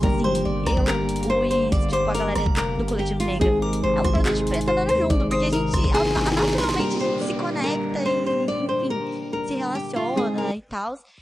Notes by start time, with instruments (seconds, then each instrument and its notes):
0.02 808-style bass G1, ambient pad D3 G3 A#3 G4, synth keys G3 A#3 D4 G4, nylon-string guitar A#4, kick, closed hi-hat
0.24 nylon-string guitar C5, synth bell C6
0.35 closed hi-hat
0.45 808-style bass G1, nylon-string guitar D5
0.66 808-style bass D2, synth bell A#5, kick, cross-stick, closed hi-hat
0.77 808-style bass G1, kick
0.88 nylon-string guitar A#4, clap, closed hi-hat
1.09 closed hi-hat
1.16 closed hi-hat
1.23 closed hi-hat
1.30 nylon-string guitar C5
1.50 nylon-string guitar C5, closed hi-hat
1.72 808-style bass G1, nylon-string guitar D5, kick, closed hi-hat
1.93 nylon-string guitar C5, synth bell D6, closed hi-hat
2.15 nylon-string guitar A#4, closed hi-hat
2.35 808-style bass G1, synth bell A#5, cross-stick, closed hi-hat
2.46 808-style bass F1, kick
2.57 nylon-string guitar A#4, clap, closed hi-hat
2.78 808-style bass G1
2.88 closed hi-hat
2.99 nylon-string guitar G4
3.20 808-style bass G#1, nylon-string guitar F4, closed hi-hat
3.31 808-style bass G1
3.40 808-style bass G#1, ambient pad C3 D#3 G#3 D#4, synth keys G#3 C4 D#4 G#4, nylon-string guitar G#4, kick, closed hi-hat
3.62 nylon-string guitar A#4, synth bell D6
3.73 closed hi-hat
3.83 808-style bass G#1, nylon-string guitar C5
4.04 808-style bass G#1, synth bell C6, kick, cross-stick, closed hi-hat
4.15 808-style bass G#1, kick
4.25 nylon-string guitar G#4, clap, closed hi-hat
4.47 closed hi-hat
4.54 closed hi-hat
4.61 closed hi-hat
4.67 nylon-string guitar C5
4.88 808-style bass D#2, nylon-string guitar C5, closed hi-hat
5.10 808-style bass G#1, nylon-string guitar D5, kick, closed hi-hat
5.31 nylon-string guitar C5, synth bell D#6, closed hi-hat
5.53 nylon-string guitar A#4, closed hi-hat
5.74 808-style bass G1, synth bell C6, kick, cross-stick, closed hi-hat
5.84 808-style bass G#1, kick
5.94 nylon-string guitar G#4, synth bell G#5, snare, closed hi-hat
6.00 snare
6.05 snare
6.11 snare
6.16 808-style bass G#1, snare
6.21 snare
6.26 nylon-string guitar G4, snare, closed hi-hat
6.32 snare
6.37 nylon-string guitar G#4, synth bell A#5, snare
6.42 snare
6.48 snare
6.53 snare
6.58 808-style bass C2, synth bell C6, snare, open hi-hat
6.64 snare
6.69 808-style bass G#1, snare
6.74 synth keys G3, snare
6.78 ambient pad A#2 D3 G3 D4, synth keys A#3 D4 G4, nylon-string guitar A#4, downlifter
7.00 nylon-string guitar C5
7.21 nylon-string guitar D5
7.64 nylon-string guitar A#4
8.06 nylon-string guitar C5
8.26 nylon-string guitar C5
8.48 nylon-string guitar D5
8.69 nylon-string guitar C5
8.90 nylon-string guitar A#4
9.33 nylon-string guitar A#4
9.75 nylon-string guitar G4
9.96 nylon-string guitar F4
10.16 ambient pad C3 D#3 G#3 D#4, synth keys G#3 C4 D#4 G#4, nylon-string guitar G#4, swell
10.38 nylon-string guitar A#4